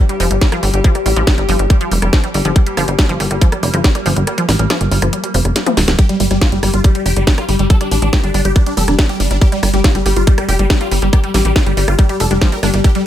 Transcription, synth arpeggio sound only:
0.09 0.14 G3 medium
0.20 0.27 F3 loud
0.31 0.38 G3 medium
0.41 0.46 G3 medium
0.52 0.59 F3 loud
0.63 0.70 G3 medium
0.74 0.78 G3 medium
0.84 0.92 F3 loud
0.95 1.02 G3 medium
1.06 1.10 G3 medium
1.16 1.24 F3 loud
1.27 1.34 G3 medium
1.38 1.42 G3 medium
1.49 1.56 F3 loud
1.59 1.67 G3 medium
1.70 1.74 G3 medium
1.81 1.88 F3 loud
1.91 1.99 G3 medium
2.02 2.07 G3 medium
2.13 2.20 F3 loud
2.24 2.31 G3 medium
2.34 2.39 G3 medium
2.45 2.52 F3 loud
2.56 2.63 G3 medium
2.67 2.71 G3 medium
2.77 2.84 F3 loud
2.88 2.95 G3 medium
2.99 3.03 G3 medium
3.09 3.17 F3 loud
3.20 3.27 G3 medium
3.31 3.35 G3 medium
3.42 3.49 F3 loud
3.52 3.59 G3 medium
3.63 3.67 G3 medium
3.74 3.81 F3 loud
3.84 3.92 G3 medium
3.95 3.99 G3 medium
4.06 4.13 F3 loud
4.16 4.24 G3 medium
4.27 4.32 G3 medium
4.38 4.45 F3 loud
4.49 4.56 G3 medium
4.59 4.64 G3 medium
4.70 4.77 F3 loud
4.81 4.88 G3 medium
4.92 4.96 G3 medium
5.02 5.09 F3 loud
5.13 5.20 G3 medium
5.24 5.28 G3 medium
5.34 5.42 F3 loud
5.45 5.52 G3 medium
5.56 5.60 G3 medium
5.67 5.74 F3 loud
5.77 5.84 G3 medium
5.88 5.92 G3 medium
5.99 6.06 G3 medium
6.09 6.14 G3 medium
6.20 6.27 G3 medium
6.31 6.38 G3 medium
6.42 6.46 G3 medium
6.52 6.59 G3 medium
6.63 6.70 G3 medium
6.74 6.78 G3 medium
6.84 6.92 G3 medium
6.95 7.02 G3 medium
7.06 7.10 G3 medium
7.17 7.24 G3 medium
7.27 7.34 G3 medium
7.38 7.42 G3 medium
7.49 7.56 G3 medium
7.59 7.67 G3 medium
7.70 7.74 G3 medium
7.81 7.88 G3 medium
7.92 7.99 G3 medium
8.02 8.07 G3 medium
8.13 8.20 G3 medium
8.24 8.31 G3 medium
8.34 8.39 G3 medium
8.45 8.52 G3 medium
8.56 8.63 G3 medium
8.67 8.71 G3 medium
8.77 8.84 G3 medium
8.88 8.95 G3 medium
8.99 9.03 G3 medium
9.09 9.17 G3 medium
9.20 9.27 G3 medium
9.31 9.35 G3 medium
9.42 9.49 G3 medium
9.52 9.59 G3 medium
9.63 9.67 G3 medium
9.74 9.81 G3 medium
9.84 9.92 G3 medium
9.95 9.99 G3 medium
10.06 10.13 G3 medium
10.16 10.24 G3 medium
10.27 10.32 G3 medium
10.38 10.45 G3 medium
10.49 10.56 G3 medium
10.59 10.64 G3 medium
10.70 10.77 G3 medium
10.81 10.88 G3 medium
10.92 10.96 G3 medium
11.02 11.09 G3 medium
11.13 11.20 G3 medium
11.24 11.28 G3 medium
11.34 11.42 G3 medium
11.45 11.52 G3 medium
11.56 11.60 G3 medium
11.67 11.74 G3 medium
11.77 11.84 G3 medium
11.88 11.92 G3 medium
11.99 12.06 G3 medium
12.09 12.17 G3 medium
12.20 12.27 G3 medium
12.31 12.38 D4 medium
12.42 12.49 F3 loud
12.52 12.59 G3 medium
12.63 12.67 D4 loud
12.74 12.81 G3 medium
12.84 12.89 G3 medium
12.95 13.02 G3 medium

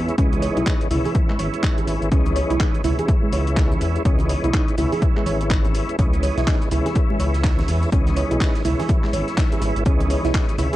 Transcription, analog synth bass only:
0.00 0.11 E2 medium
0.18 0.48 C#2 loud
0.57 0.63 B1 medium
0.91 1.00 C#2 medium
1.39 1.48 G#1 medium
1.87 1.96 G#1 medium
2.02 2.08 G#1 loud
2.12 2.41 C#2 loud
2.50 2.56 B1 medium
2.84 2.93 C#2 loud
3.33 3.75 C#2 medium
3.81 3.98 E2 medium
4.05 4.35 C#2 loud
4.44 4.50 B1 medium
4.78 4.87 C#2 loud
5.26 5.80 G#1 medium
5.99 6.29 C#2 loud
6.38 6.43 B1 medium
6.71 6.80 C#2 loud
7.20 7.62 C#2 medium
7.68 7.85 E2 medium
7.92 8.22 C#2 loud
8.31 8.37 B1 medium
8.65 8.74 C#2 medium
9.13 9.22 G#1 medium
9.62 9.71 G#1 medium
9.76 9.82 G#1 loud
9.86 10.16 C#2 loud
10.25 10.31 B1 medium
10.59 10.67 C#2 loud

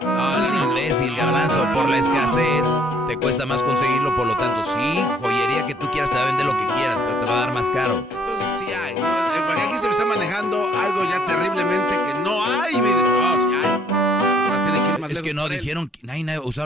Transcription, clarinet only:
0.04 0.35 F#3 medium
0.34 0.47 G#3 medium
0.48 0.65 A#3 medium
0.63 0.77 E4 medium
1.20 1.47 E3 medium
1.49 1.62 F#3 medium
1.61 1.77 G#3 medium
1.76 2.22 C#4 medium
2.20 2.33 A#3 medium
2.32 3.21 D#3 medium
12.74 13.58 B3 medium
13.65 13.76 G3 medium
13.89 14.23 G3 loud
14.21 14.49 B3 medium
14.47 14.96 G3 medium

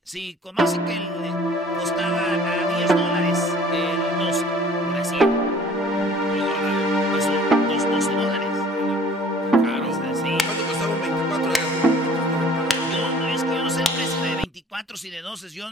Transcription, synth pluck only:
0.59 2.86 F3 medium
0.59 2.86 D4 medium
0.59 2.86 E4 medium
2.89 5.16 F3 medium
2.89 5.17 D4 medium
2.89 5.17 E4 medium
5.20 7.47 A#3 medium
5.20 7.47 D4 medium
5.20 7.48 G4 medium
7.51 9.49 A#3 medium
7.51 9.49 D4 medium
7.51 9.50 G4 medium
9.53 11.80 A#3 medium
9.53 11.80 C4 medium
9.53 11.80 E4 medium
11.84 14.11 A#3 medium
11.84 14.11 C4 medium
11.84 14.11 E4 medium

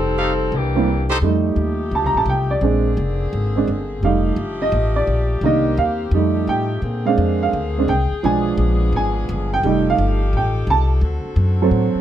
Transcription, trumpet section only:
0.17 0.33 D#4 medium
0.17 0.32 G4 medium
0.17 0.33 A4 medium
0.17 0.33 F5 medium
1.09 1.18 D#4 medium
1.09 1.17 G4 medium
1.09 1.17 A4 medium
1.09 1.17 C5 loud

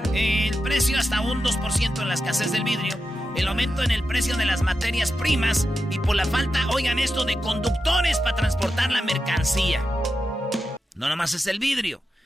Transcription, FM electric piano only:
0.03 1.63 D#3 loud
0.03 1.64 G3 loud
0.03 1.64 A#3 loud
0.03 1.65 C4 loud
0.03 1.65 G4 loud
2.42 3.24 D#3 medium
2.42 3.24 G3 medium
2.42 3.25 A#3 medium
2.42 3.25 C4 medium
2.42 3.25 F4 medium
3.37 4.97 D#3 medium
3.37 4.97 G#3 medium
3.37 4.98 C4 medium
3.37 4.98 C#4 medium
3.37 3.47 D#4 medium
3.48 5.02 F4 loud
5.28 5.51 D#3 medium
5.28 5.51 G#3 medium
5.28 5.52 C4 medium
5.28 5.52 C#4 medium
5.32 5.53 G4 medium
5.56 6.13 D#3 medium
5.56 6.13 G#3 medium
5.56 6.14 C4 medium
5.56 6.14 C#4 medium
5.56 6.15 G#4 medium
6.23 7.45 D#3 medium
6.23 7.45 G#3 medium
6.23 7.46 C4 medium
6.23 7.46 C#4 medium
6.23 6.33 E4 medium
6.23 6.73 G#4 medium
6.33 7.50 F4 medium
6.71 7.15 C5 medium
7.18 7.68 D#5 medium
7.66 8.11 F5 loud
8.14 9.05 D#5 loud
9.09 9.77 C3 medium
9.09 9.76 C#3 medium
9.09 9.76 G#3 medium
9.09 9.56 C#5 medium
9.57 10.06 C#5 medium
10.04 10.77 C5 medium

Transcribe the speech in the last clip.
El precio hasta un 2% en la escasez del vidrio. el aumento en el precio de las materias primas. Y por la falta, oigan esto, de conductores para transportar la mercancía. No nomás es el vidrio.